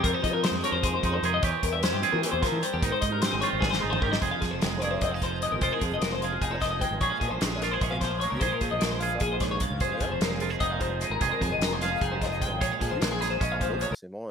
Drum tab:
HH |x-x-x-x-x-x-x-|x-x-x-x-x-x-x-|x-x-x-x-------|x-x-x-x-x-x-x-|
SD |----o---------|----o-----o---|----o---oo---o|--o-o---------|
T2 |--------------|--------------|-----------o--|--------------|
BD |o-o-----o-o---|o-o-------o---|o-o-----o---o-|o-o-----o-o---|

HH |x-x-x-x-x-x-x-|x-x-x-x-x-x-x-|x-x-x-x-x-x-x-|x-x-x-x-x-x-x-|
SD |----o-----o---|----o-o---o---|----o-----o---|----o---------|
T2 |--------------|--------------|--------------|--------------|
BD |o-o-----o-o-o-|o-o-----o-o---|o-o-----o-o-o-|o-o-----o-o---|

HH |x-x-x-x-x-x-x-|x-x-x-x-x-x-x-|
SD |----o-o---o---|----o-o-------|
T2 |--------------|--------------|
BD |o-o-----o-o-o-|o-o-----o-o---|